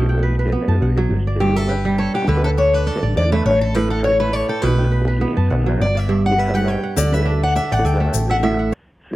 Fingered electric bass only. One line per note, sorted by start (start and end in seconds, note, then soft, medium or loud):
0.00 0.54 B1 loud
0.68 0.79 F#2 medium
0.81 1.05 B1 medium
1.10 2.06 G1 loud
2.28 2.89 D2 medium
3.03 3.14 A1 medium
3.16 3.40 E2 medium
3.45 4.41 A1 loud
4.63 5.24 B1 medium
5.37 5.48 F#2 medium
5.51 5.75 B1 medium
5.80 6.75 G1 medium
6.97 7.58 D2 medium
7.72 7.83 A1 medium
7.84 8.08 D2 medium
8.14 8.74 A1 medium